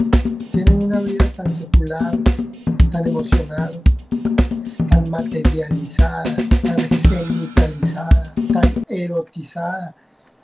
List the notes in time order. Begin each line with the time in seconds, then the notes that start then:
0.00 closed hi-hat, high conga
0.13 kick, snare, clap
0.25 closed hi-hat, high conga
0.40 open hi-hat, muted conga
0.53 closed hi-hat, high conga, low conga
0.67 kick, closed hi-hat, muted conga, low conga
0.81 closed hi-hat
0.93 open hi-hat, muted conga, high conga
1.06 snare, closed hi-hat, high conga
1.19 kick, snare, clap, muted conga
1.34 closed hi-hat
1.46 open hi-hat, low conga
1.61 closed hi-hat
1.74 kick, closed hi-hat
1.87 closed hi-hat
1.99 open hi-hat, muted conga, high conga
2.13 closed hi-hat, high conga
2.26 kick, snare, clap
2.39 closed hi-hat, high conga
2.53 open hi-hat
2.66 closed hi-hat, high conga, low conga
2.80 kick, closed hi-hat, muted conga, low conga
2.94 closed hi-hat
3.06 open hi-hat, muted conga, high conga
3.19 closed hi-hat, high conga
3.32 kick, snare, clap, muted conga
3.46 closed hi-hat
3.58 open hi-hat, muted conga, low conga
3.73 closed hi-hat
3.86 kick, closed hi-hat, muted conga
3.99 closed hi-hat
4.11 open hi-hat, muted conga, high conga
4.25 closed hi-hat, high conga
4.39 kick, snare, clap, muted conga
4.51 closed hi-hat, high conga
4.65 open hi-hat, muted conga
4.78 closed hi-hat, high conga, low conga
4.92 kick, closed hi-hat, muted conga, low conga
5.06 closed hi-hat
5.19 open hi-hat, muted conga, high conga
5.31 closed hi-hat, high conga
5.44 kick, snare, clap, muted conga
5.59 closed hi-hat
5.71 open hi-hat, muted conga, low conga
5.85 closed hi-hat
5.99 kick, snare, muted conga
6.25 snare, high conga
6.38 snare, high conga
6.51 kick, snare
6.64 snare, high conga
6.78 snare
6.91 snare, high conga, low conga
7.04 kick, crash, muted conga, low conga
7.18 closed hi-hat
7.30 open hi-hat, muted conga, high conga
7.44 closed hi-hat
7.56 kick, snare, clap, muted conga
7.72 closed hi-hat
7.83 open hi-hat, low conga
7.98 closed hi-hat
8.11 kick, closed hi-hat, muted conga
8.25 closed hi-hat
8.37 open hi-hat, muted conga, high conga
8.50 closed hi-hat, high conga
8.63 kick, snare, clap, muted conga
8.76 closed hi-hat, high conga